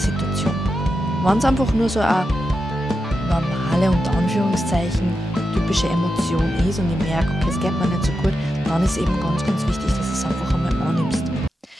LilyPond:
<<
  \new Staff \with { instrumentName = "Lead electric guitar" } { \time 4/4 \key g \mixolydian \tempo 4 = 146 g''16 e''8. d''8 b'2 r8 | r4 d''8 c''8 a'4~ \tuplet 3/2 { a'8 d''16 e''8.~ } | e''16 d''8. c''8 a'2 r8 | r4 e''8 d''8 c''4. g''8 |
r4 b''8 g''8 d''4. b''8 | r4 e''8 d''8 c''8. d''8. e''8~ | e''2. r4 | }
  \new Staff \with { instrumentName = "Distorted electric guitar" } { \clef bass \time 4/4 \key g \mixolydian <g, d g>2.~ <g, d g>8 <g, d g>8 | <d a d'>2.~ <d a d'>8 <d a d'>8 | <c g c'>2.~ <c g c'>8 <c g c'>8 | <a, e a>2.~ <a, e a>8 <a, e a>8 |
<g, d g>2.~ <g, d g>8 <g, d g>8 | <d a d'>2.~ <d a d'>8 <d a d'>8 | <c g c'>2.~ <c g c'>8 <c g c'>8 | }
  \new Staff \with { instrumentName = "Picked electric bass" } { \clef bass \time 4/4 \key g \mixolydian g,,4 g,,8 g,,8 e,4 b,,8 cis,8 | d,8 d,8 d,8 d,8 d,8 d,8 a,8 b,,8 | c,4 c,8 c,8 a,4 e,8 gis,,8 | a,,8 a,,8 a,,8 a,,8 a,,8 a,,8 e,8 c,8 |
g,,4 g,,8 g,,8 e,4 b,,8 cis,8 | d,8 d,8 d,8 d,8 d,8 d,8 a,8 d,8 | c,4 c,8 c,8 a,4 e,8 g,,8 | }
  \new DrumStaff \with { instrumentName = "Drums" } \drummode { \time 4/4 <cymc bd>8 cymc8 <cymc sn>8 <cymc bd>16 sn16 <cymc bd>8 cymc8 <cymc sn>8 <cymc bd>8 | <cymc bd>8 cymc8 <cymc sn>8 <cymc bd>16 sn16 <cymc bd>8 cymc8 <cymc sn>8 <cymc bd>8 | <cymc bd>8 cymc8 <cymc sn>8 <cymc bd>16 sn16 <cymc bd>8 cymc8 <cymc sn>8 <cymc bd>8 | <cymc bd>8 cymc8 <cymc sn>8 <cymc bd>16 sn16 <cymc bd>8 cymc8 <cymc sn>8 <cymc bd>8 |
<cymc bd>8 cymc8 <cymc sn>16 sn16 <cymc bd>8 <cymc bd>8 cymc8 <cymc sn>8 <cymc bd>8 | <cymc bd>8 cymc8 <cymc sn>8 <cymc bd>16 sn16 <cymc bd>8 cymc8 <cymc sn>8 <cymc bd>8 | <cymc bd>8 cymc8 <cymc sn>8 <cymc bd>8 <cymc bd>8 cymc8 <cymc sn>8 sn16 tomfh16 | }
>>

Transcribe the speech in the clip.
Situation. Wenn es einfach nur so eine normale, unter Anführungszeichen, typische Emotion ist und ich merke, okay, es geht mir nicht so gut, dann ist eben ganz, ganz wichtig, dass du es einfach einmal annimmst.